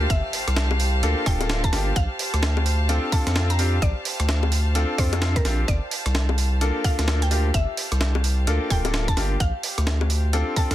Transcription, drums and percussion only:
0.10 kick loud
0.10 closed hi-hat medium
0.33 open hi-hat loud
0.48 cross-stick medium
0.48 closed hi-hat medium
0.56 snare loud
0.71 high bongo medium
0.80 open hi-hat loud
1.03 closed hi-hat medium
1.26 kick loud
1.26 cross-stick medium
1.26 open hi-hat loud
1.41 closed hi-hat medium
1.41 high bongo medium
1.49 snare loud
1.64 kick loud
1.64 closed hi-hat soft
1.73 snare medium
1.73 open hi-hat loud
1.96 kick loud
1.96 closed hi-hat medium
2.19 open hi-hat loud
2.34 cross-stick medium
2.34 closed hi-hat medium
2.43 snare loud
2.57 high bongo medium
2.66 open hi-hat loud
2.89 closed hi-hat medium
3.12 kick loud
3.12 open hi-hat loud
3.27 snare medium
3.27 closed hi-hat medium
3.36 snare loud
3.50 closed hi-hat soft
3.59 open hi-hat loud
3.82 kick loud
3.82 closed hi-hat medium
4.05 open hi-hat loud
4.20 cross-stick medium
4.20 closed hi-hat medium
4.29 snare loud
4.43 high bongo medium
4.52 open hi-hat loud
4.75 closed hi-hat medium
4.98 kick loud
4.98 cross-stick medium
4.98 open hi-hat loud
5.13 closed hi-hat medium
5.13 high bongo medium
5.22 snare loud
5.36 kick loud
5.36 closed hi-hat medium
5.45 snare medium
5.45 open hi-hat loud
5.68 kick loud
5.68 closed hi-hat medium
5.91 open hi-hat loud
6.06 cross-stick medium
6.06 closed hi-hat medium
6.15 snare loud
6.29 high bongo medium
6.38 open hi-hat loud
6.61 closed hi-hat medium
6.84 kick loud
6.84 open hi-hat loud
6.99 snare medium
6.99 closed hi-hat medium
7.08 snare loud
7.22 closed hi-hat medium
7.31 open hi-hat loud
7.54 kick loud
7.54 closed hi-hat medium
7.77 open hi-hat loud
7.92 cross-stick medium
7.92 closed hi-hat medium
8.01 snare loud
8.15 high bongo medium
8.24 open hi-hat loud
8.47 closed hi-hat medium
8.70 kick loud
8.70 cross-stick medium
8.70 open hi-hat loud
8.85 closed hi-hat medium
8.85 high bongo medium
8.94 snare loud
9.08 kick loud
9.08 closed hi-hat medium
9.17 snare medium
9.17 open hi-hat loud
9.40 kick loud
9.40 closed hi-hat medium
9.63 open hi-hat loud
9.78 cross-stick medium
9.78 closed hi-hat medium
9.87 snare loud
10.01 high bongo medium
10.10 open hi-hat loud
10.33 closed hi-hat medium
10.56 kick loud
10.56 open hi-hat loud
10.71 snare medium
10.71 closed hi-hat medium

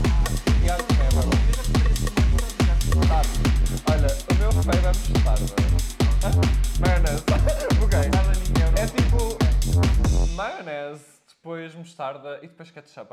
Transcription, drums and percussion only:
0.04 kick loud
0.04 snare loud
0.04 closed hi-hat medium
0.04 ride medium
0.26 cross-stick loud
0.26 open hi-hat loud
0.26 ride medium
0.37 closed hi-hat medium
0.47 kick loud
0.47 cross-stick medium
0.47 snare loud
0.47 closed hi-hat medium
0.47 ride medium
0.68 open hi-hat loud
0.68 ride medium
0.79 cross-stick loud
0.79 closed hi-hat medium
0.90 kick loud
0.90 snare loud
0.90 closed hi-hat medium
0.90 ride medium
1.01 cross-stick medium
1.11 open hi-hat loud
1.11 ride medium
1.22 closed hi-hat medium
1.32 kick loud
1.32 cross-stick medium
1.32 snare loud
1.32 closed hi-hat medium
1.32 ride medium
1.53 cross-stick medium
1.53 open hi-hat loud
1.53 ride medium
1.64 closed hi-hat medium
1.75 kick loud
1.75 snare loud
1.75 closed hi-hat medium
1.75 ride medium
1.86 cross-stick medium
1.96 open hi-hat loud
1.96 ride medium
2.07 cross-stick medium
2.07 closed hi-hat medium
2.17 kick loud
2.17 snare loud
2.17 closed hi-hat medium
2.17 ride medium
2.38 cross-stick medium
2.38 open hi-hat loud
2.38 ride medium
2.50 closed hi-hat medium
2.60 kick loud
2.60 cross-stick medium
2.60 snare loud
2.60 closed hi-hat medium
2.60 ride medium
2.81 open hi-hat loud
2.81 ride medium
2.92 cross-stick medium
2.92 closed hi-hat medium
3.02 kick loud
3.02 snare loud
3.02 open hi-hat medium
3.02 ride medium
3.13 cross-stick medium
3.24 open hi-hat loud
3.24 ride medium
3.35 closed hi-hat medium
3.45 kick loud
3.45 snare loud
3.45 closed hi-hat medium
3.56 closed hi-hat medium
3.66 open hi-hat loud
3.77 closed hi-hat medium
3.87 kick loud
3.87 snare loud
3.87 closed hi-hat loud
3.99 closed hi-hat medium
4.09 open hi-hat loud
4.20 closed hi-hat medium
4.30 kick loud
4.30 snare loud
4.30 closed hi-hat loud
4.41 closed hi-hat medium
4.51 open hi-hat loud
4.62 closed hi-hat medium
4.72 kick loud
4.72 snare loud
4.72 closed hi-hat medium
4.84 closed hi-hat medium
4.94 open hi-hat loud
5.05 closed hi-hat medium
5.15 kick loud
5.15 snare loud
5.15 closed hi-hat medium
5.26 closed hi-hat medium
5.36 open hi-hat loud
5.47 closed hi-hat medium
5.58 kick loud
5.58 snare loud
5.58 closed hi-hat loud
5.69 closed hi-hat medium
5.79 open hi-hat loud
5.90 closed hi-hat medium
6.00 kick loud
6.00 snare loud
6.00 closed hi-hat loud
6.11 closed hi-hat medium
6.21 open hi-hat loud
6.33 closed hi-hat medium
6.43 kick loud
6.43 snare loud
6.43 open hi-hat medium
6.54 closed hi-hat medium
6.64 open hi-hat loud
6.75 closed hi-hat medium
6.85 kick loud
6.85 snare loud
6.85 closed hi-hat medium
6.96 closed hi-hat medium
7.07 open hi-hat loud
7.18 closed hi-hat medium
7.28 kick loud
7.28 snare loud
7.28 closed hi-hat medium
7.39 closed hi-hat medium
7.49 open hi-hat loud
7.60 closed hi-hat medium
7.70 kick loud
7.70 snare loud
7.70 closed hi-hat medium
7.81 closed hi-hat medium
7.92 open hi-hat loud
8.03 closed hi-hat medium
8.13 kick loud
8.13 snare loud
8.13 closed hi-hat loud
8.24 closed hi-hat medium
8.34 open hi-hat loud
8.45 closed hi-hat medium
8.55 kick loud
8.55 snare loud
8.55 closed hi-hat medium
8.67 closed hi-hat medium
8.77 open hi-hat loud
8.88 closed hi-hat medium
8.98 kick loud
8.98 snare loud
8.98 closed hi-hat medium
9.09 closed hi-hat medium
9.19 open hi-hat loud
9.30 closed hi-hat medium
9.41 kick loud
9.41 snare loud
9.41 closed hi-hat medium
9.52 closed hi-hat medium
9.62 open hi-hat loud
9.73 closed hi-hat medium
9.83 kick loud
9.83 snare loud
9.83 open hi-hat medium
9.94 closed hi-hat medium
10.04 kick loud
10.04 crash medium

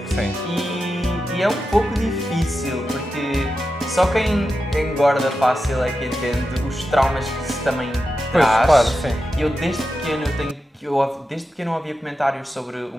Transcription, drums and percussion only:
0.11 kick loud
0.11 crash loud
0.34 snare soft
0.34 closed hi-hat medium
0.57 snare loud
0.57 closed hi-hat loud
0.81 closed hi-hat medium
1.04 kick medium
1.04 closed hi-hat medium
1.27 closed hi-hat medium
1.50 snare loud
1.50 closed hi-hat medium
1.73 kick medium
1.73 closed hi-hat medium
1.96 kick loud
1.96 closed hi-hat medium
2.19 snare soft
2.19 closed hi-hat medium
2.42 kick loud
2.42 closed hi-hat medium
2.65 closed hi-hat medium
2.89 snare loud
2.89 closed hi-hat medium
3.11 closed hi-hat medium
3.34 kick loud
3.34 snare soft
3.34 closed hi-hat medium
3.57 snare soft
3.57 closed hi-hat medium
3.80 snare medium
3.80 closed hi-hat medium
4.03 kick medium
4.03 closed hi-hat medium
4.26 kick loud
4.26 closed hi-hat loud
4.50 kick medium
4.50 closed hi-hat medium
4.73 kick loud
4.73 closed hi-hat medium
4.96 closed hi-hat medium
5.19 snare loud
5.19 closed hi-hat loud
5.42 closed hi-hat medium
5.65 kick loud
5.65 closed hi-hat medium
5.88 closed hi-hat medium
6.12 snare loud
6.12 closed hi-hat medium
6.33 kick medium
6.33 snare soft
6.33 closed hi-hat medium
6.56 kick loud
6.56 closed hi-hat medium
6.80 closed hi-hat medium
7.02 kick loud
7.02 closed hi-hat medium
7.26 snare soft
7.26 closed hi-hat medium
7.49 snare loud
7.49 closed hi-hat loud
7.71 closed hi-hat medium
7.94 kick loud
7.94 closed hi-hat medium
8.18 snare soft
8.18 closed hi-hat medium
8.41 snare loud
8.41 closed hi-hat medium
8.64 kick medium
8.64 snare soft
8.64 closed hi-hat medium
8.87 kick loud
8.87 snare soft
8.87 closed hi-hat loud
9.10 kick medium
9.10 closed hi-hat medium
9.33 kick medium
9.33 closed hi-hat medium
9.57 closed hi-hat medium
9.78 snare loud
9.78 closed hi-hat medium
10.02 snare soft
10.02 closed hi-hat medium
10.25 kick loud
10.25 snare soft
10.25 closed hi-hat medium

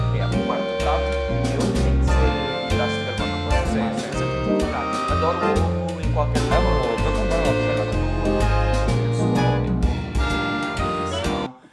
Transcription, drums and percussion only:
0.32 ride medium
0.80 hi-hat pedal medium
0.80 ride medium
1.12 ride soft
1.43 snare soft
1.59 snare medium
1.74 snare soft
1.74 hi-hat pedal soft
2.07 kick medium
2.07 crash medium
2.70 hi-hat pedal medium
2.70 ride medium
3.18 ride medium
3.50 kick medium
3.50 ride medium
3.65 hi-hat pedal medium
3.97 snare medium
3.97 ride soft
4.12 ride medium
4.59 hi-hat pedal soft
4.59 ride medium
4.93 snare soft
4.93 ride soft
5.08 ride medium
5.56 hi-hat pedal soft
5.56 ride medium
5.88 ride soft
6.03 ride soft
6.35 snare medium
6.35 ride medium
6.51 hi-hat pedal medium
6.83 ride soft
6.98 ride medium
7.14 snare soft
7.30 snare soft
7.45 hi-hat pedal medium
7.45 ride medium
7.77 ride soft
7.92 ride soft
8.25 ride soft
8.40 hi-hat pedal medium
8.40 ride medium
8.73 snare soft
8.87 snare soft
9.19 high tom medium
9.35 hi-hat pedal medium
9.35 high tom medium
9.67 high tom medium
9.82 kick medium
9.82 crash medium
10.15 kick medium
10.15 crash medium
10.29 hi-hat pedal medium
10.62 ride soft
10.77 ride medium
11.24 hi-hat pedal medium
11.24 ride medium

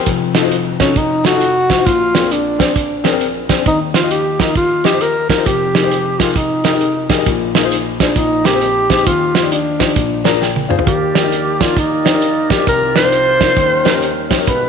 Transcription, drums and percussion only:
0.06 kick loud
0.06 closed hi-hat medium
0.35 snare loud
0.35 closed hi-hat medium
0.51 closed hi-hat medium
0.80 kick medium
0.80 snare loud
0.80 closed hi-hat medium
0.96 kick loud
0.96 closed hi-hat medium
1.24 snare loud
1.24 closed hi-hat medium
1.41 closed hi-hat medium
1.70 kick medium
1.70 snare loud
1.70 closed hi-hat medium
1.87 kick loud
1.87 closed hi-hat loud
2.15 snare loud
2.15 closed hi-hat medium
2.31 closed hi-hat medium
2.60 kick medium
2.60 snare loud
2.60 closed hi-hat medium
2.76 kick loud
2.76 closed hi-hat medium
3.04 snare loud
3.04 closed hi-hat medium
3.21 closed hi-hat medium
3.49 kick medium
3.49 snare loud
3.49 closed hi-hat medium
3.66 kick loud
3.66 closed hi-hat medium
3.94 snare loud
3.94 closed hi-hat medium
4.11 closed hi-hat medium
4.40 kick medium
4.40 snare loud
4.40 closed hi-hat medium
4.55 kick loud
4.55 closed hi-hat medium
4.84 snare loud
4.84 closed hi-hat medium
5.01 closed hi-hat medium
5.29 kick medium
5.29 snare loud
5.29 closed hi-hat medium
5.46 kick loud
5.46 closed hi-hat medium
5.75 snare loud
5.75 closed hi-hat medium
5.91 closed hi-hat medium
6.20 kick medium
6.20 snare loud
6.20 closed hi-hat medium
6.36 kick loud
6.36 closed hi-hat medium
6.64 snare loud
6.64 closed hi-hat medium
6.81 closed hi-hat medium
7.10 kick medium
7.10 snare loud
7.10 closed hi-hat medium
7.26 kick loud
7.26 closed hi-hat loud
7.55 snare loud
7.55 closed hi-hat medium
7.72 closed hi-hat medium
8.00 kick medium
8.00 snare loud
8.00 closed hi-hat medium
8.16 kick loud
8.16 closed hi-hat medium
8.44 snare loud
8.44 closed hi-hat medium
8.61 closed hi-hat medium
8.90 kick medium
8.90 snare loud
8.90 closed hi-hat medium
9.07 kick loud
9.07 closed hi-hat medium
9.35 snare loud
9.35 closed hi-hat medium
9.52 closed hi-hat medium
9.80 kick medium
9.80 snare loud
9.80 closed hi-hat medium
9.96 kick loud
9.96 closed hi-hat medium
10.24 snare medium
10.24 closed hi-hat medium
10.42 snare medium
10.56 high tom medium
10.70 mid tom medium
10.79 floor tom medium
10.87 kick loud
10.87 closed hi-hat loud
11.15 snare loud
11.15 closed hi-hat medium
11.32 closed hi-hat medium
11.61 kick medium
11.61 snare loud
11.61 closed hi-hat medium
11.77 kick loud
11.77 closed hi-hat medium
12.05 snare loud
12.05 closed hi-hat medium
12.22 closed hi-hat medium
12.50 kick medium
12.50 snare loud
12.50 closed hi-hat medium
12.67 kick loud
12.67 closed hi-hat medium
12.96 snare loud
12.96 closed hi-hat medium
13.12 closed hi-hat medium
13.41 kick medium
13.41 snare loud
13.41 closed hi-hat medium
13.57 kick loud
13.57 closed hi-hat medium
13.85 snare loud
13.85 closed hi-hat medium
14.02 closed hi-hat medium
14.31 kick medium
14.31 snare loud
14.31 closed hi-hat medium
14.47 kick loud
14.47 closed hi-hat medium

